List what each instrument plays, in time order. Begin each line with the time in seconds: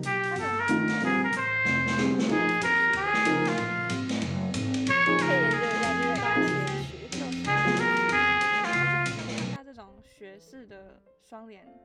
0.03 upright bass B1, muted trumpet G4, closed hi-hat
0.23 open hi-hat
0.36 upright bass G1, open hi-hat
0.40 muted trumpet A4
0.60 muted trumpet A#4
0.68 grand piano D#3 A3 D4 F4, closed hi-hat
0.88 snare, open hi-hat
1.00 upright bass A#1, grand piano D3 G3 C4 F4, open hi-hat
1.05 muted trumpet G#4
1.24 muted trumpet A#4
1.32 upright bass A1, closed hi-hat
1.37 muted trumpet C5
1.65 upright bass F1, snare
1.86 snare
1.97 grand piano D3 G3 C4 G#4, snare
2.17 muted upright bass stroke, snare
2.29 upright bass A#1, grand piano F3 A#3 D#4 G#4, muted trumpet G#4, kick, crash
2.49 ride
2.60 upright bass F2, muted trumpet A#4, hi-hat pedal, ride
2.93 upright bass D#2, muted trumpet G#4, ride
3.13 snare
3.25 upright bass C#2, grand piano F3 A#3 D#4 A#4, hi-hat pedal, ride
3.45 muted trumpet F4, snare, ride
3.58 upright bass A#1, ride
3.77 kick
3.89 upright bass G#1, hi-hat pedal, ride
4.09 snare, ride
4.22 upright bass F#1, ride
4.54 upright bass G#1, hi-hat pedal, ride
4.74 ride
4.86 upright bass A#1, muted trumpet C#5, ride
5.06 grand piano F3 A#3 D#4 G#4, kick, ride
5.18 upright bass C#2, muted trumpet A#4, snare, hi-hat pedal, ride
5.38 kick
5.51 upright bass D#2, muted trumpet G#4, ride
5.62 snare
5.71 snare, ride
5.83 upright bass F2, hi-hat pedal, ride
6.02 ride
6.15 upright bass A#1, muted trumpet G#4, ride
6.35 grand piano F3 A#3 D#4 G#4
6.47 upright bass C#2, hi-hat pedal, ride
6.67 ride
6.80 upright bass D#2
7.12 upright bass F2, hi-hat pedal, ride
7.32 ride
7.44 upright bass C#2, muted trumpet G#4, ride
7.56 snare
7.65 grand piano F#3 B3 F4 G#4, snare
7.76 upright bass E2, hi-hat pedal, ride
7.80 muted trumpet A#4
7.96 ride
8.09 upright bass F2, ride
8.13 muted trumpet G#4
8.29 kick
8.41 upright bass D#2, hi-hat pedal, ride
8.52 snare
8.63 muted trumpet F4, snare
8.73 upright bass C#2, ride
9.06 upright bass A#1, hi-hat pedal, ride
9.17 snare
9.28 snare
9.38 upright bass B1, ride